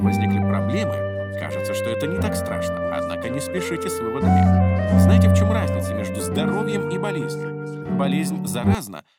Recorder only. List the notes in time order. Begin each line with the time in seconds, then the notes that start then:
0.05 G5
0.42 D5
1.49 C5
2.03 A#4
2.21 D5
3.22 C5
3.57 A4
3.64 A#4
3.73 A4
4.26 F#5
4.45 D5
4.60 C5
4.78 D#5
4.94 D5
5.62 C5
5.82 D5
5.98 C5
6.19 A4
6.36 A#4
8.67 G5